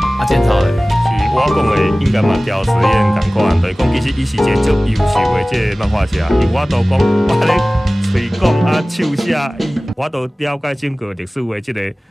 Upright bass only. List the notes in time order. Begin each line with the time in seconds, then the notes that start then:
0.01 C2
0.29 A#1
0.59 G#1
0.88 A#1
1.17 D2
1.46 D#2
1.75 F2
2.05 G#2
2.34 C3
2.63 A#2
2.92 G#2
3.22 G2
3.51 F2
3.69 muted upright bass stroke
3.81 D2
4.10 C#2
4.39 B1
4.67 G#1
4.96 F#1
5.25 E1
5.42 muted upright bass stroke
5.54 B1
5.72 muted upright bass stroke
5.83 C#2
6.00 muted upright bass stroke
6.12 D#2
6.22 C#2
6.31 B1
6.41 E2
6.70 F#2
6.99 G#2
7.27 A#2
7.56 A2
7.85 G2
8.14 F#2
8.43 A2